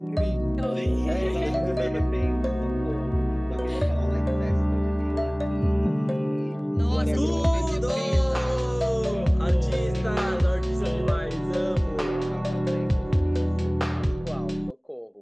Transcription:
Already playing: B2 E3 G3 D4 F#4
0.17 B1 C3 A3 B3 D#4 F#4 D#5
0.63 C5
0.86 B1
1.54 E5
1.77 D#5
1.99 B1
2.22 B1
2.44 C5
3.13 B1
3.59 B4
3.81 D2 G3 D4 G4 D5
4.27 C5
4.49 D2
5.17 E5
5.40 D5
5.63 D2
5.86 D3
6.09 C5
6.77 D2
7.44 B1 B2 D3 F#3 F#4 E5, kick, closed hi-hat
7.67 closed hi-hat
7.89 D5, closed hi-hat
8.13 B1, kick, closed hi-hat
8.35 clap, closed hi-hat
8.58 closed hi-hat
8.81 E5, closed hi-hat
9.04 D5, closed hi-hat
9.26 B1, kick, closed hi-hat
9.49 B1, kick, closed hi-hat
9.72 C5, closed hi-hat
9.95 closed hi-hat
10.17 clap, closed hi-hat
10.40 B1, kick, closed hi-hat
10.63 closed hi-hat
10.86 B4, closed hi-hat
11.08 E1 B2 E3 G3 D4 D5, kick, closed hi-hat
11.31 closed hi-hat
11.53 C5, closed hi-hat
11.76 E1, kick, closed hi-hat
11.99 clap, closed hi-hat
12.22 closed hi-hat
12.45 D5, closed hi-hat
12.67 C5, closed hi-hat
12.90 E1, kick, closed hi-hat
13.13 E2, kick, closed hi-hat
13.35 B4, closed hi-hat
13.59 closed hi-hat
13.81 clap, closed hi-hat
14.03 E1, kick, closed hi-hat
14.27 closed hi-hat
14.49 closed hi-hat

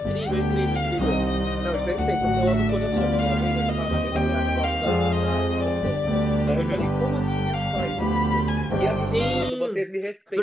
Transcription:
Already playing: D5
0.03 G1 G2 D3 G3 B3 D4 G4
0.28 D2 D3 G3 B3 D4 G4 G5
0.32 G4
0.75 F5
0.99 C2 C3 D#3 G3 C4 D#4 D#5
1.26 D#5
1.74 D5
1.97 D2 D3 F#3 A3 D4 F#4 F#5
2.20 A1 A2 D3 F#3 A3 D4 F#4
2.24 F#4
2.47 E5
2.69 D5
2.92 D2 D3 G3 B3 F4 G4
2.96 F4
3.19 F5
3.44 F5
3.69 D#5
3.89 D#2 D#3 G3 C4 D#4 G4
4.12 D#2 D#3 G3 C4 D#4 G4
4.16 G4 G5
4.64 F5
4.85 F2 F3 G#3 C4 F4 G#4
5.12 D#5
5.60 D5
5.81 G1 G2 D3 G3 B3 D4 G4
6.06 D2 D3 G3 B3 D4 G4
6.47 C5
6.57 B4
6.77 G1 G2 D3 G3 B3 D4 G4
7.28 G5
7.53 F5
7.74 G1 G2 F3 B3 D4 F4 G4
7.98 D2 D3 F3 B3 D4 F4 G4 B5
8.02 G4
8.48 G#5
8.70 G1 G2 D#3 C4 D4 G4 G5
9.19 F5
9.43 D#5

